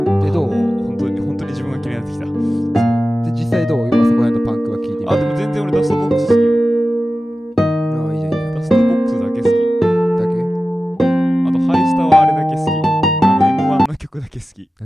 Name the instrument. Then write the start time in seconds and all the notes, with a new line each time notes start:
nylon-string guitar
0.06 G2 G4
0.51 A#3
0.99 D4
1.43 D3
1.85 D4
2.34 A#3
2.75 A#2 F5
3.52 D#5
3.92 A#3 D4 D5
5.10 D3 C5
5.73 A#4
5.90 A4
6.11 C5
6.28 A#3 D4 A#4
7.58 D#3 D#5
8.32 D5
8.70 A#3 C4 C5
9.45 A#4
9.82 F3 A4
11.00 F3 C4 C5
11.74 A5
12.11 D#3 G5
12.67 A#5
12.84 A5
13.03 A#5
13.22 G3 C4 A5
13.40 G5
13.58 F5
13.79 A5